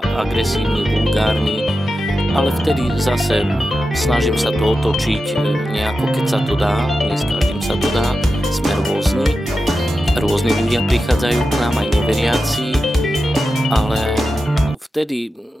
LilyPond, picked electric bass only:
\new Staff \with { instrumentName = "Picked electric bass" } { \clef bass \time 9/8 \key g \dorian \tempo 4. = 98 g,,16 r16 g,,16 f,,8 g,,16 g,,16 r16 g,,4 d,8 r8 g,8 | r8 g,,8 e,4~ e,16 f,,16 g,,4~ g,,16 g,16 c,16 r16 | d,16 r16 d,16 c,8 d,16 d,16 r16 d,4 a,,8 r8 d8 | r8 d,8 c4~ c16 c,16 d,4~ d,16 d16 a,,16 r16 |
g,,16 r16 g,,16 f,,8 g,,16 g,,16 r16 g,,4 d,8 r8 g,8 | r8 g,,8 e,4~ e,16 f,,16 g,,4~ g,,16 g,16 c,16 r16 | d,16 r16 d,16 c,8 d,16 d,16 r16 d,4 a,,8 r8 d8 | r8 d,8 c4~ c16 c,16 d,4~ d,16 d16 d,16 r16 | }